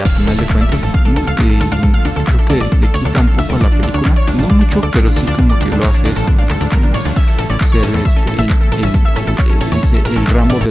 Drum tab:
CC |x---------------|----------------|----------------|----------------|
RD |--x---x---x---x-|--x---x---x---x-|--x---x---x---x-|--x---x---x---x-|
HH |xxoxxxoxxxoxxxox|xxoxxxoxxxoxxxox|xxoxxxoxxxoxxxox|xxoxxxoxxxoxxxox|
CP |----x-------x---|----x-------x---|----x-------x---|----x-----x-x---|
BD |o---o---o---o---|o---o---o---o---|o---o---o---o---|o---o---o---o---|

CC |----------------|----------------|
RD |--x---x---x---x-|--x---x---x---x-|
HH |xxoxxxoxxxoxxxox|xxo-xxoxxxoxxxox|
CP |----x-------x---|----x-------x---|
BD |o---o---o---o---|o---o---o---o---|